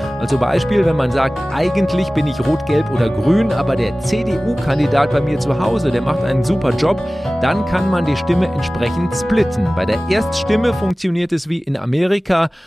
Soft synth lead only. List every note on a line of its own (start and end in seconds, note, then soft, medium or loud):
0.00 0.27 C#5 medium
0.56 1.33 B4 loud
1.63 2.39 C#5 loud
2.96 3.21 D5 loud
3.25 3.48 D5 loud
3.49 3.99 C#5 loud
4.04 4.53 C#5 medium
4.83 5.60 B4 loud
5.92 6.68 C#5 loud
7.25 7.52 E5 loud
7.50 7.77 D5 loud
7.75 8.01 C#5 medium
8.02 8.80 C#5 loud
9.11 9.88 B4 loud
10.18 10.91 C#5 loud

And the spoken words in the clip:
Also Beispiel, wenn man sagt, eigentlich bin ich rot, gelb oder grün, aber der CDU-Kandidat bei mir zu Hause, der macht einen super Job, dann kann man die Stimme entsprechend splitten. Bei der Erststimme funktioniert es wie in Amerika,